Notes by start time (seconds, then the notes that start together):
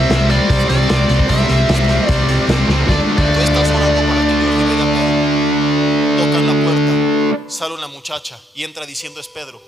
Already playing: G3 C4 E5
0.10 C2 C3 G3 C4, snare, closed hi-hat
0.30 C3 G3 C4 D5, closed hi-hat
0.49 C2 C3 G3 C4, kick, closed hi-hat
0.69 C2 C3 G3 C4 D5, closed hi-hat
0.89 C2 C3 G3 C4, snare, closed hi-hat
1.09 C2 C3 G3 C4, closed hi-hat
1.19 kick
1.28 C2 C3 G3 C4 E5, kick, closed hi-hat
1.40 snare
1.49 C2 C3 G3 C4, closed hi-hat
1.69 C2 C3 G3 C4, snare, closed hi-hat
1.89 C3 G3 C4, closed hi-hat
2.08 C2 C3 G3 C4 D5, kick, closed hi-hat
2.28 C3 G3 C4, closed hi-hat
2.48 C2 C3 G3 C4, snare, closed hi-hat
2.68 C#2 C3 G3 C4, snare
2.86 D2 D3 A3 D5, kick, snare
2.90 D4
3.17 D2 D3 A3 D5, kick, crash
3.21 D4